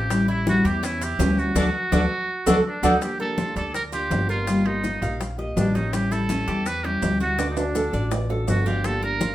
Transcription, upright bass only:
Already playing: A1
0.64 E2
1.19 D2
1.55 D2
1.92 D2
2.46 D2
2.83 D2
3.56 D2
4.10 G1
5.02 A#1
5.56 A1
6.47 E2
7.02 D2
7.93 A1
8.48 G1

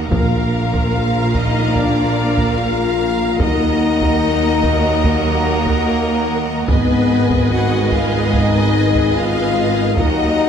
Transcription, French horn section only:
0.13 A#3
0.94 F4
1.34 D#4
1.76 D4
2.58 F4
3.42 D#4
5.04 A#3
6.69 B3
7.51 F#4
7.92 F4
8.33 D#4
9.15 F4
9.99 D#4

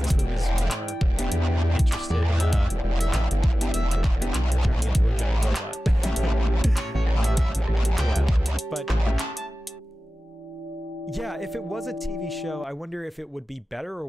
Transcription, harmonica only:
1.92 D5
2.10 D5
2.40 E5
2.53 E5
3.01 E5
3.14 E5
3.75 E5
3.91 E5
6.77 C#5
6.95 C#5
7.25 E5
7.38 E5
7.99 G5
9.20 A5
9.37 A5

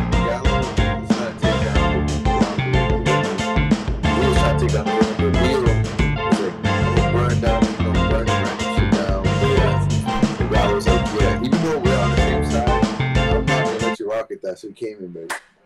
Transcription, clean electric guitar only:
0.12 A#4 C5 F5
0.29 muted clean electric guitar stroke
0.44 A#4 C5 F5
0.62 muted clean electric guitar stroke
0.77 A#4 C5 F5
0.94 muted clean electric guitar stroke
1.10 muted clean electric guitar stroke
1.27 muted clean electric guitar stroke
1.42 A#4 C5 F5
1.60 muted clean electric guitar stroke
1.75 A4 C5 F5
1.93 muted clean electric guitar stroke
2.08 muted clean electric guitar stroke
2.26 A4 C5 G5
2.41 muted clean electric guitar stroke
2.58 muted clean electric guitar stroke
2.73 A4 C5 F5
2.91 muted clean electric guitar stroke
3.05 A4 C5 F5
3.23 muted clean electric guitar stroke
3.38 A4 C5 F5
3.56 muted clean electric guitar stroke
3.71 muted clean electric guitar stroke
3.89 muted clean electric guitar stroke
4.03 A4 C5 F5
4.21 A4 C5 F5
4.36 A4 C5 F5
4.53 muted clean electric guitar stroke
4.69 muted clean electric guitar stroke
4.86 A4 C5 G5
5.02 muted clean electric guitar stroke
5.19 muted clean electric guitar stroke
5.34 A4 C5 F5
5.52 muted clean electric guitar stroke
5.67 muted clean electric guitar stroke
5.84 muted clean electric guitar stroke
6.16 A4 C5 F5
6.32 muted clean electric guitar stroke
6.49 muted clean electric guitar stroke
6.64 A4 C5 F5
6.81 A4 C5 F5
6.96 A#4 C5 F5
7.15 muted clean electric guitar stroke
7.29 muted clean electric guitar stroke
7.46 A#4 C5 G5
7.62 muted clean electric guitar stroke
7.79 muted clean electric guitar stroke
7.94 A#4 C5 F5
8.12 muted clean electric guitar stroke
8.26 A#4 C5 F5
8.43 muted clean electric guitar stroke
8.59 A#4 C5 F5
8.77 muted clean electric guitar stroke
8.92 muted clean electric guitar stroke
9.09 muted clean electric guitar stroke
9.24 A#4 C5 F5
9.41 A#4 C5 F5
9.56 A#4 C5 F5
9.74 muted clean electric guitar stroke
9.89 muted clean electric guitar stroke
10.06 A#4 C5 G5
10.22 muted clean electric guitar stroke
10.39 muted clean electric guitar stroke
10.53 A#4 C5 F5
10.71 muted clean electric guitar stroke
10.86 A#4 C5 F5
11.03 muted clean electric guitar stroke
11.18 A#4 C5 F5
11.35 muted clean electric guitar stroke
11.51 muted clean electric guitar stroke
11.69 muted clean electric guitar stroke
11.84 A#4 C5 F5
12.02 A#4 C5 F5
12.17 A4 C5 F5
12.34 muted clean electric guitar stroke
12.50 muted clean electric guitar stroke
12.67 A4 C5 G5
12.83 muted clean electric guitar stroke
13.00 muted clean electric guitar stroke
13.15 A4 C5 F5
13.33 muted clean electric guitar stroke
13.48 A4 C5 F5
13.65 muted clean electric guitar stroke
13.80 A4 C5 F5

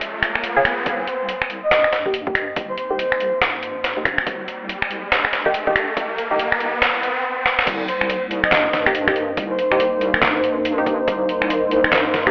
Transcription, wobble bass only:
0.86 C2
1.71 G2
2.56 C2
3.41 G2
4.27 C2
5.12 G2
5.97 C2
6.82 C2
7.67 C2
8.52 G2
9.37 C2
10.22 G2
11.08 C2
11.92 G2

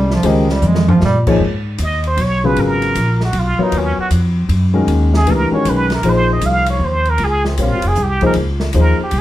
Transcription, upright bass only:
Already playing: C2
0.23 C#2
0.62 F2
1.02 A#2
1.40 G#2
1.79 D#2
2.17 B1
2.56 G#1
2.95 A#1
3.33 B1
3.58 muted upright bass stroke
3.72 D#2
3.97 muted upright bass stroke
4.11 F2
4.49 F#2
4.87 D#2
5.26 C#2
5.51 muted upright bass stroke
5.65 B1
6.02 A#1
6.41 C2
6.79 D#2
7.18 C#2
7.57 A#1
7.71 G#1
7.84 F1
7.97 C2
8.35 C#2
8.74 D#2
8.99 muted upright bass stroke
9.12 C2

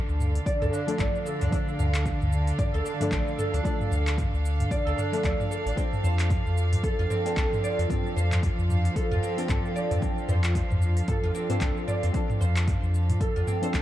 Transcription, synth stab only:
Already playing: F3 A3 D4 A4
0.87 F3 A3 D4 A4
0.98 F3 A3 D4 A4
1.50 F3 A3 D4
1.54 A4
3.00 F3 A3 D4 A4
3.11 F3 A3 D4 A4
3.63 F3 A3 D4
3.67 A4
5.12 F3 A3 D4 A4
5.23 F3 A3 D4 A4
5.75 F3 C4 D4 A4
7.25 F3 C4 D4 A4
7.36 F3 C4 D4 A4
7.88 F3 C4 D4
7.92 A4
9.37 F3 C4 D4 A4
9.48 F3 C4 D4 A4
10.00 F3 C4 D4
10.04 A4
11.49 F3 C4 D4 A4
11.60 F3 C4 D4 A4
12.13 F3 C4 D4 A4
13.62 F3 C4 D4 A4
13.73 F3 C4 D4 A4

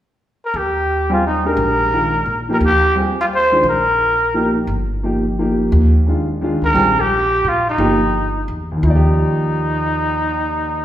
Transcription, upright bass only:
0.54 D#2
1.57 A#1
2.26 A#2
2.60 D#2
3.63 A#1
4.67 G1
5.72 D#2
6.62 D2
6.75 A#1
7.44 A#2
7.78 G1
8.48 E2
8.83 D#2

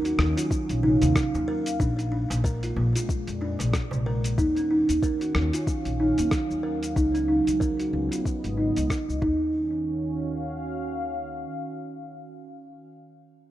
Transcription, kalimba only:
0.05 F#4
0.37 F4
0.83 D#4
1.48 A#4
1.80 D4
1.98 D4
2.12 D4
2.44 A#4
2.63 F4
2.95 F4
3.41 D4
4.06 A#4
4.38 D#4
4.57 C#4
4.71 D#4
5.03 A#4
5.21 F#4
5.54 F4
6.00 D#4
6.63 A#4
6.96 D#4
7.14 C#4
7.28 D#4
7.60 A#4
7.79 F#4
8.11 F4
8.57 D#4
9.21 D#4

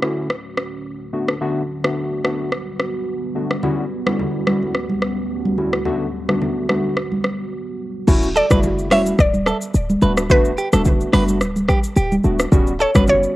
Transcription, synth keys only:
0.02 D3 A3 C#4 E4 F#4
1.13 D3 A3 B3 D4 F#4
1.41 D3 A3 B3 D4 F#4
1.84 D3 A3 B3 D4 F#4
2.24 D3 A3 B3 D4 F#4
3.35 D3 A3 B3 D4 F#4
3.63 D3 G3 B3 C#4 E4 F#4
4.06 D3 G3 B3 C#4 E4 F#4
4.46 D3 G3 B3 C#4 E4 F#4
5.58 D3 G3 B3 C#4 E4 F#4
5.85 D3 A3 B3 D4 F#4
6.28 D3 A3 B3 D4 F#4
6.69 D3 A3 B3 D4 F#4
8.08 A3 C#4 E4 F#4
8.51 C#3 A3 E4 F#4
8.91 A3 C#4 E4 F#4
10.02 A3 B3 D4 F#4
10.30 A3 B3 D4 F#4
10.73 A3 B3 D4 F#4
11.13 A3 B3 D4 F#4
12.24 A3 B3 D4 F#4
12.52 G3 B3 C#4 F#4
12.95 G3 B3 C#4 F#4

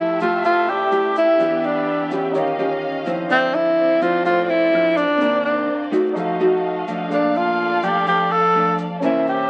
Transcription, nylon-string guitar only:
Already playing: F3
0.21 A3 E4 G4
0.44 C3
0.91 A3 E4 G4
1.39 E3 B3 D4 G4
2.11 C#4 F4 G4
2.35 D#3
2.59 C#4 F4 G4
3.06 F3 C4 E4
3.30 D3
4.01 F3 C4 E4
4.25 A2
4.72 F3 C4 E4
5.20 C3 D#3 A#3 D4
5.91 A3 D#4 F#4
6.15 F3
6.40 A3 D#4 F#4
6.87 F3 A3 D4
7.11 A#2
7.82 F3 A3 D4
8.06 F2
8.55 F3 A3 D4
9.02 C3 E3 A#3 C#4

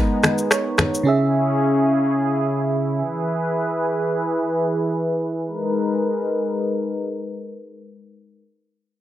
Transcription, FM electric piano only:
Already playing: G#3 D#4 A#4 B4
0.51 C#5
1.03 C#3 C#4 G#4
1.08 E5

